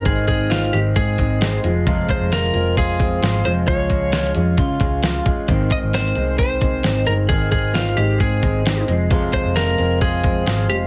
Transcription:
<<
  \new Staff \with { instrumentName = "Lead electric guitar" } { \time 4/4 \key aes \major \tempo 4 = 132 aes'8 aes'8 f'8 g'8 aes'4. r8 | r8 c''8 bes'4 aes'4. c''8 | des''4. r2 r8 | r8 ees''8 c''4 c''4. bes'8 |
aes'8 aes'8 f'8 g'8 aes'4. r8 | r8 c''8 bes'4 aes'4. g'8 | }
  \new Staff \with { instrumentName = "Clean electric guitar" } { \time 4/4 \key aes \major <ees aes c'>8 ees8 c'8 aes8 c'8 aes8 c'8 aes8 | <aes f'>8 aes8 f'8 c'8 f'8 c'8 f'8 aes8 | <aes f'>8 aes8 f'8 des'8 f'8 des'8 f'8 aes8 | <ees c'>8 ees8 c'8 aes8 c'8 aes8 c'8 ees8 |
<ees c'>8 ees4 aes8 c'8 aes8 c'8 aes8 | <aes f'>4 f'8 c'8 f'8 c'8 f'8 aes8 | }
  \new Staff \with { instrumentName = "Steel-string acoustic guitar" } { \time 4/4 \key aes \major <aes, ees aes c' ees' aes'>4. <aes c' ees' aes'>4 <aes c' ees' aes'>8 <aes c' ees' aes'>8 <f aes f' aes'>8 | <f, c f aes f' aes'>4. <f aes f' aes'>4 <f aes f' aes'>8 <f aes f' aes'>8 <f aes f' aes'>8 | <des f aes f' aes'>4. <aes f' aes'>4 <aes f' aes'>8 <f aes f' aes'>8 <aes f' aes'>8 | <aes, ees aes c' ees' aes'>4. <aes c' ees' aes'>4 <aes c' ees' aes'>8 <aes c' ees' aes'>8 <aes c' ees' aes'>8 |
<aes, ees aes c' ees' aes'>4. <aes c' ees' aes'>4 <aes c' ees' aes'>8 <aes c' ees' aes'>8 <f aes c' aes'>8 | <f, c f aes c' aes'>4. <f aes c' aes'>4 <f aes c' aes'>8 <f aes c' aes'>8 <f aes c' aes'>8 | }
  \new Staff \with { instrumentName = "Picked electric bass" } { \clef bass \time 4/4 \key aes \major aes,,4. aes,,8 aes,8 aes,,4 f,,8~ | f,,8 r16 f,,8. f,,4. aes,,8 f,,8 | des,4. f,8 des8 des,4 r8 | aes,,8 r16 aes,,8. c,4. aes,,8 g,,8 |
aes,,4. aes,,8 aes,8 aes,,4 f,,8~ | f,,8 r16 f,,8. f,,4. aes,,8 f,,8 | }
  \new DrumStaff \with { instrumentName = "Drums" } \drummode { \time 4/4 <hh bd>8 <hh bd>8 <hh sn>8 hh8 <hh bd>8 <hh bd>8 <hh sn>8 hh8 | <hh bd>8 <hh bd>8 <hh sn>8 hh8 <hh bd>8 <hh bd>8 <hh sn>8 hh8 | <hh bd>8 <hh bd>8 <hh sn>8 hh8 <hh bd>8 <hh bd>8 <hh sn>8 <hh bd>8 | <hh bd>8 <hh bd>8 <hh sn>8 hh8 <hh bd>8 <hh bd>8 <hh sn>8 hh8 |
<hh bd>8 <hh bd>8 <hh sn>8 hh8 <hh bd>8 <hh bd>8 <hh sn>8 hh8 | <hh bd>8 <hh bd>8 <hh sn>8 hh8 <hh bd>8 <hh bd>8 <hh sn>8 hh8 | }
>>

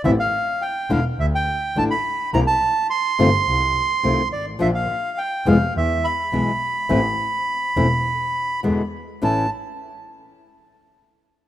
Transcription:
<<
  \new Staff \with { instrumentName = "Bandoneon" } { \time 4/4 \key a \minor \tempo 4 = 105 e''16 f''8. g''8 f''8 e''16 g''8. a''16 b''8. | bes''16 a''8. c'''2~ c'''8 d''8 | e''16 f''8. g''8 f''8 e''8 b''4.~ | b''2. r4 |
a''8 r2. r8 | }
  \new Staff \with { instrumentName = "Nylon-string guitar" } { \time 4/4 \key a \minor <e b c' e'>8 r4 <d a d' e'>8 r4 <d a d' e'>8 r8 | <c e bes c' e'>8 r4 <c dis a c' f'>8 r4 <c ees a c' f'>8 r8 | <f bes d' f'>8 r4 <b, e gis b e'>8 r4 <b, e gis b e'>8 r8 | <e a c' e'>8 r4 <e a c' e'>8 r4 <b, d gis b e'>8 r8 |
<a, e a cis' e'>8 r2. r8 | }
  \new Staff \with { instrumentName = "Double bass" } { \clef bass \time 4/4 \key a \minor a,,8 r4 e,,8 d,8 r8 a,,8 r8 | c,8 r4 g,,8 c,8 r8 c,8 gis,,8 | bes,,8 r4 f,,8 e,8 r8 b,,8 r8 | a,,8 r4 e,,8 r4 e,8 r8 |
a,,8 r2. r8 | }
>>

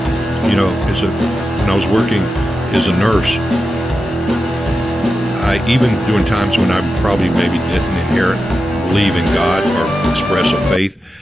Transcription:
<<
  \new Staff \with { instrumentName = "Transistor combo organ" } { \time 4/4 \key e \mixolydian \tempo 4 = 156 r1 | r1 | r1 | r1 |
r1 | r1 | g'4 b'8 d''2 cis''8 | }
  \new Staff \with { instrumentName = "Overdriven electric guitar" } { \time 4/4 \key e \mixolydian <e gis b e' gis'>4 <e gis b e' gis'>8 <b e' gis'>4. <gis b e' gis'>8 <b e' gis'>8 | <e gis b e' gis'>4 <e gis b e' gis'>8 <b e' gis'>4. <gis b e' gis'>8 <b e' gis'>8 | <e gis b e' gis'>4 <e gis b e' gis'>8 <b e' gis'>4. <gis b e' gis'>8 <b e' gis'>8 | <e gis b e' gis'>4 <e gis b e' gis'>8 <b e' gis'>4. <gis b e' gis'>8 <b e' gis'>8 |
<e gis b e' gis'>4 <e gis b e' gis'>8 <b e' gis'>4. <gis b e' gis'>8 <b e' gis'>8 | <e gis b e' gis'>4 <e gis b e' gis'>8 <b e' gis'>4. <gis b e' gis'>8 <b e' gis'>8 | <g, d g b d'>8 <g, d g b d'>8 <g, d g b d'>8 <g, d g b d'>8 <g, d g b d'>8 <g, d g b d'>8 <g, d g b d'>8 <g, d g b d'>8 | }
  \new Staff \with { instrumentName = "Picked electric bass" } { \clef bass \time 4/4 \key e \mixolydian e,,8 e,,8 e,,8 e,,8 e,,8 e,,8 e,,8 e,,8 | e,,8 e,,8 b,,4 e,,4 d,8 b,,8 | e,,8 e,,8 e,,8 e,,8 e,,8 e,,8 e,,8 e,,8 | e,,8 e,,8 b,,4 e,,4 d,8 b,,8 |
e,,8 e,,8 e,,8 e,,8 e,,8 e,,8 e,,8 e,,8 | e,,8 e,,8 b,,4 e,,4 d,8 fis,,8 | g,,8 g,,8 g,,8 g,,8 g,,8 g,,8 cis,4 | }
  \new DrumStaff \with { instrumentName = "Drums" } \drummode { \time 4/4 <hho bd>4 <hho sn>4 <hho bd>4 <hho sn>4 | <hho bd>4 <hho sn>4 <hho bd>4 <hho sn>4 | <hho bd>4 <hho sn>4 <hho bd>4 <hho sn>4 | <hho bd>4 <hho sn>4 <hho bd>4 <hho sn>4 |
<hho bd>4 <hho sn>4 <hho bd>4 <hho sn>4 | <hho bd>4 <hho sn>4 <bd sn>4 toml8 tomfh8 | <cymc bd sn>4 <cymc sn>4 <cymc bd sn>4 <cymc sn>8 bd8 | }
>>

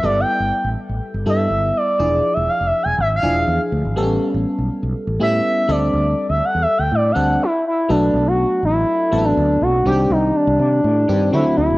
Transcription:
<<
  \new Staff \with { instrumentName = "Analog synth lead" } { \time 4/4 \key b \phrygian \tempo 4 = 122 \tuplet 3/2 { d''8 g''4~ } g''8 r4 e''4 d''8~ | \tuplet 3/2 { d''4 e''8 f''8 e''8 gis''8 e''8 f''4~ } f''8 r8 | r2 r8 e''4 d''8~ | \tuplet 3/2 { d''4 e''8 fis''8 e''8 g''8 d''8 fis''4 } e'8 e'8 |
d'8. fis'8. e'4~ e'16 d'8. fis'8 | g'8 ees'8 d'8 d'4. e'8 e'8 | }
  \new Staff \with { instrumentName = "FM electric piano" } { \time 4/4 \key b \phrygian <g b e' a'>4. r4 <g b e' a'>4 r8 | <f d' e' gis'>4. r4 <f d' e' gis'>4 r8 | <g b c' cis' a'>4. r4 <g b cis' e'>4 <g c' d' a'>8~ | <g c' d' a'>4 r4. <g c' d' a'>8 r4 |
<fis a b d' a'>4. r4 <fis a b c' d' a'>4 r8 | <ees g c' d' fis' g'>4. r4 <ees g c' d' g'>8 <d fis a c' fis'>4 | }
  \new Staff \with { instrumentName = "Fretless electric bass" } { \clef bass \time 4/4 \key b \phrygian g,,8 r16 g,,16 r16 a,,16 r16 a,,16 r16 g,,16 g,8 g,,8 r8 | e,,8 r16 e,,16 r16 f,,16 r16 e,,16 gis,,8 e,,8 e,16 r16 d,16 gis,,16 | a,,8 r16 a,,16 r16 b,,16 r16 b,,16 r16 a,,16 a,8 r8 d,8 | d,8 r16 d,16 r16 e,16 r16 d,16 a,8 d,8 r4 |
b,,8 b,,8. r16 a,,8 r8 a,,8 d,8 b,,8 | c,8 c,8 r16 c,16 c8 a,8 g,8 d16 r16 d,16 fis,,16 | }
>>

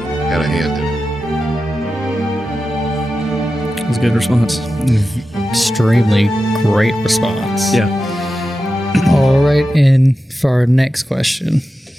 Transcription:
<<
  \new Staff \with { instrumentName = "Violin section" } { \time 4/4 \key g \minor \tempo 4 = 100 fis''16 g''16 a''8 fis''16 bes''16 a''8 g''16 f''16 ees''8 g''4 | g''4 fis''2~ fis''8 r8 | r8 g''16 bes''16 a''8 g''16 bes''16 a''4 a''4 | g''4 f''4 g''4 d''4 | }
  \new Staff \with { instrumentName = "Violin section" } { \time 4/4 \key g \minor a'2 g'4 <g' bes'>4 | <a' d''>2.~ <a' d''>8 r8 | r8 g'16 bes'16 a'8 g'16 bes'16 a'4 a'4 | g'4 f'4 g'4 d'4 | }
  \new Staff \with { instrumentName = "Viola section" } { \time 4/4 \key g \minor << { fis'4 a'4 g'4 ees'4 | d'2.~ d'8 r8 | r8 g16 bes16 a8 g16 bes16 a4 a4 | g4 f4 g4 d4 | } \\ { a2 bes4 c'8 bes8 | a2.~ a8 r8 | r1 | r1 | } >> }
  \new Staff \with { instrumentName = "Cello section" } { \clef bass \time 4/4 \key g \minor d4 d,4 ees4 g4 | d4 ees4 fis4 ees4 | r8 g16 bes16 a8 g16 bes16 a4 a4 | g4 f4 g4 d4 | }
  \new Staff \with { instrumentName = "Double bass section" } { \clef bass \time 4/4 \key g \minor d,4 d,4 ees,4 g,4 | d,4 ees,4 fis,4 ees,4 | r8 g,16 bes,16 a,8 g,16 bes,16 a,4 a,4 | g,4 f,4 g,4 d,4 | }
>>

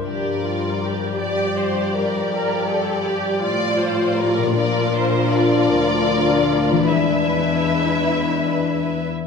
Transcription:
<<
  \new Staff \with { instrumentName = "Violin section" } { \time 6/8 \key g \minor \tempo 4. = 53 d''4. d''4.~ | d''2. | d''8 c''8 d''2 | e''2~ e''8. r16 | }
  \new Staff \with { instrumentName = "Violin section" } { \time 6/8 \key g \minor bes'4. d''8 c''8 bes'8 | g'4. d''8 c''8 bes'8 | bes'2. | b'2~ b'8. r16 | }
  \new Staff \with { instrumentName = "Viola section" } { \time 6/8 \key g \minor g'8 f'8 g'2 | bes'8 a'8 g'8 f'4. | f'2. | e'2~ e'8. r16 | }
  \new Staff \with { instrumentName = "Harp" } { \time 6/8 \key g \minor <g, d' f' bes'>2.~ | <g, d' f' bes'>2. | <bes, bes d' f'>2. | <e b d' gis'>2. | }
  \new Staff \with { instrumentName = "French horn section" } { \clef bass \time 6/8 \key g \minor << { g2.~ | g2. | d'2.~ | d'2~ d'8 r8 | } \\ { f2.~ | f2. | f2. | gis2~ gis8 r8 | } >> }
  \new Staff \with { instrumentName = "Cello section" } { \clef bass \time 6/8 \key g \minor g,2.~ | g,4. a,4. | bes,4. d,4. | e,2~ e,8. r16 | }
>>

